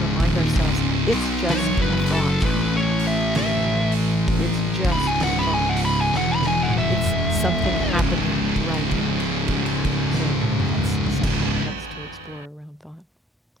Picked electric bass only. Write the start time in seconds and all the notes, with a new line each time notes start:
Already playing: C#1
0.20 D#1
0.56 C#1
1.13 B1
1.78 F#1
2.42 A1
4.85 C#1
6.14 E1
7.64 C#1
7.99 C#1
11.23 C#1